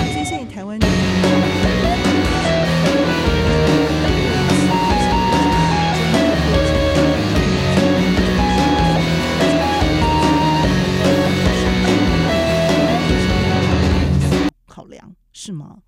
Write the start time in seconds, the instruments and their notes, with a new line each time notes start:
Already playing: lead electric guitar F#5
0.81 picked electric bass F#1, distorted electric guitar F#2 C#3 F#3, lead electric guitar D#5, kick, crash
1.01 picked electric bass F#1, distorted electric guitar F#2 C#3 F#3, open hi-hat
1.21 picked electric bass F#1, distorted electric guitar F#2 C#3 F#3, lead electric guitar C#5, snare, open hi-hat
1.43 picked electric bass F#1, distorted electric guitar F#2 C#3 F#3, lead electric guitar F#5, open hi-hat
1.54 snare
1.62 picked electric bass B1, distorted electric guitar B2 F#3 B3, lead electric guitar D#5, kick, open hi-hat
1.84 picked electric bass B1, distorted electric guitar B2 F#3 B3, lead electric guitar F#5, kick, open hi-hat
2.04 picked electric bass F#2, distorted electric guitar B2 F#3 B3, snare, open hi-hat
2.23 picked electric bass E1, distorted electric guitar E2 B2 E3, kick, crash
2.44 picked electric bass E1, distorted electric guitar E2 B2 E3, lead electric guitar E5
2.64 picked electric bass E1, distorted electric guitar E2 B2, lead electric guitar D#5, open hi-hat
2.68 distorted electric guitar E3
2.85 picked electric bass E1, distorted electric guitar E2 B2 E3, lead electric guitar C#5, snare, open hi-hat
3.03 picked electric bass E1, distorted electric guitar E2, lead electric guitar B4, open hi-hat
3.08 distorted electric guitar B2 E3
3.25 picked electric bass D#2, distorted electric guitar D#3 A#3 D#4, lead electric guitar A#4, kick, open hi-hat
3.47 picked electric bass D#2, distorted electric guitar D#3 A#3 D#4, kick, open hi-hat
3.66 picked electric bass D#2, distorted electric guitar D#3 A#3 D#4, snare, open hi-hat
3.87 picked electric bass D#2, distorted electric guitar D#3 A#3 D#4, open hi-hat
4.05 picked electric bass F#1, distorted electric guitar F#2 C#3 F#3, lead electric guitar F#5, kick, open hi-hat
4.29 picked electric bass F#1, distorted electric guitar F#2 C#3 F#3, open hi-hat
4.49 picked electric bass F#1, distorted electric guitar F#2 C#3 F#3, lead electric guitar F#5, snare, open hi-hat
4.70 picked electric bass A#1, distorted electric guitar F#2 C#3 F#3, lead electric guitar A#5, open hi-hat
4.82 snare
4.90 picked electric bass B1, distorted electric guitar B2 F#3 B3, lead electric guitar G#5, kick, open hi-hat
5.11 picked electric bass B1, distorted electric guitar B2 F#3 B3, lead electric guitar A#5, kick, open hi-hat
5.31 picked electric bass D#2, distorted electric guitar B2 F#3 B3, snare, open hi-hat
5.51 picked electric bass E1, distorted electric guitar E2 B2 E3, kick, crash
5.71 picked electric bass E1, distorted electric guitar E2 B2 E3, lead electric guitar G#5
5.93 picked electric bass E1, distorted electric guitar E2 B2 E3, lead electric guitar F#5, open hi-hat
6.12 picked electric bass E1, distorted electric guitar E2 B2 E3, lead electric guitar E5, snare, open hi-hat
6.33 picked electric bass D2, distorted electric guitar E2 B2 E3, lead electric guitar D#5, open hi-hat
6.46 snare
6.53 picked electric bass D#2, distorted electric guitar D#3 A#3 D#4, lead electric guitar C#5, kick, open hi-hat
6.74 picked electric bass D#2, distorted electric guitar D#3 A#3 D#4, kick, open hi-hat
6.94 picked electric bass D#2, distorted electric guitar D#3 A#3 D#4, snare, open hi-hat
7.15 picked electric bass G#2, distorted electric guitar D#3 A#3 D#4, open hi-hat
7.27 snare
7.35 picked electric bass F#1, distorted electric guitar F#2 C#3 F#3, lead electric guitar D#5, kick, crash
7.56 picked electric bass F#1, distorted electric guitar F#2 C#3 F#3, open hi-hat
7.76 picked electric bass F#1, distorted electric guitar F#2 C#3 F#3, lead electric guitar C#5, snare, open hi-hat
7.96 picked electric bass A#1, distorted electric guitar F#2 C#3 F#3, lead electric guitar F#5, open hi-hat
8.16 picked electric bass B1, distorted electric guitar B2 F#3 B3, lead electric guitar D#5, kick, open hi-hat
8.36 picked electric bass B1, distorted electric guitar B2 F#3 B3, lead electric guitar G#5, kick, open hi-hat
8.56 picked electric bass D#2, distorted electric guitar B2 F#3 B3, snare, open hi-hat
8.77 picked electric bass E1, distorted electric guitar E2 B2 E3, kick, open hi-hat
8.89 snare
8.97 picked electric bass E1, distorted electric guitar E2 B2 E3, lead electric guitar F#5, open hi-hat
9.19 picked electric bass E1, distorted electric guitar E2 B2 E3, open hi-hat
9.40 picked electric bass E1, distorted electric guitar E2 B2 E3, lead electric guitar E5, snare, open hi-hat
9.60 picked electric bass E1, distorted electric guitar E2 B2 E3, lead electric guitar G#5, open hi-hat
9.81 picked electric bass D#2, distorted electric guitar D#3 A#3 D#4, lead electric guitar F#5, kick, open hi-hat
10.01 picked electric bass D#2, distorted electric guitar D#3 A#3 D#4, lead electric guitar A#5, kick, open hi-hat
10.22 picked electric bass D#2, distorted electric guitar D#3 A#3 D#4, snare, open hi-hat
10.42 picked electric bass D#2, distorted electric guitar D#3 A#3 D#4, open hi-hat
10.55 snare
10.63 picked electric bass F#1, distorted electric guitar F#2 C#3 F#3, lead electric guitar D#5, kick, open hi-hat
10.83 picked electric bass F#1, distorted electric guitar F#2 C#3 F#3, open hi-hat
11.04 picked electric bass F#1, distorted electric guitar F#2 C#3 F#3, lead electric guitar C#5, snare, open hi-hat
11.25 picked electric bass F#1, distorted electric guitar F#2 C#3 F#3, lead electric guitar F#5, open hi-hat
11.45 picked electric bass B1, distorted electric guitar B2 F#3 B3, lead electric guitar D#5, kick, open hi-hat
11.66 picked electric bass B1, distorted electric guitar B2 F#3 B3, lead electric guitar F#5, kick, open hi-hat
11.85 picked electric bass G#2, distorted electric guitar B2 F#3 B3, lead electric guitar F#5, snare, open hi-hat
12.06 picked electric bass E1, distorted electric guitar E2 B2 E3, kick, open hi-hat
12.19 snare
12.26 picked electric bass E1, distorted electric guitar E2 B2 E3, lead electric guitar E5, open hi-hat
12.47 picked electric bass E1, distorted electric guitar E2 B2 E3, open hi-hat
12.68 picked electric bass E1, distorted electric guitar E2 B2 E3, lead electric guitar E5, snare, open hi-hat
12.88 picked electric bass E1, distorted electric guitar E2 B2 E3, lead electric guitar F#5, open hi-hat
13.00 snare
13.07 picked electric bass F#1, distorted electric guitar F#2 C#3 F#3, kick, open hi-hat
13.29 picked electric bass F#1, distorted electric guitar F#2 C#3 F#3, kick, open hi-hat
13.49 picked electric bass F#1, distorted electric guitar F#2 C#3 F#3, high tom
13.61 snare
13.69 picked electric bass F#1, distorted electric guitar F#2 C#3 F#3, mid tom
13.82 snare
13.90 picked electric bass F#1, distorted electric guitar F#2 C#3, kick, open hi-hat
14.01 picked electric bass F#1, distorted electric guitar F#2 C#3
14.12 snare
14.21 picked electric bass F#1, distorted electric guitar F#2 C#3
14.31 picked electric bass B1, distorted electric guitar B2 F#3 B3, snare, open hi-hat